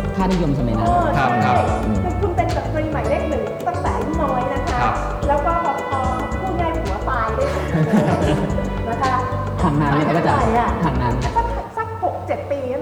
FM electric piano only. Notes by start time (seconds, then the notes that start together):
Already playing: G3 G4 B4 D5
0.85 A3 E4 B4 C#5
1.55 A3 E4 B4 E5
1.67 A3 E4 B4 D5
1.76 E5
3.03 D3 D4 F#4 E5
3.73 D3 D4 F#4 C#5
3.85 G3 G4 B4 D5
5.22 A3 E4 B4 C#5
5.91 A3 E4 B4 C#5
6.03 A3 E4 B4 D5
6.12 E5
7.40 D3 D4 F#4 E5
8.09 D3 D4 F#4 E5
8.22 G3 G4 B4 C#5
8.31 D5
9.58 A3 E4 B4 C#5
10.27 A3 E4 B4 C#5
10.40 A3 E4 B4 E5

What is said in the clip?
ค่านิยมสมัยนั้น เออครับใช่ครับคือคุณเป็นสตรีหมายเลขหนึ่งตั้งแต่อายุน้อยนะคะ ครับแล้วก็พอพอพอพูดง่ายผัวตายได้สองคนนะคะห่างนานไหมครับอาจารย์ตเท่ไหะห่างนานไหมฮะ สักสักหกเจ็ดปีเท่า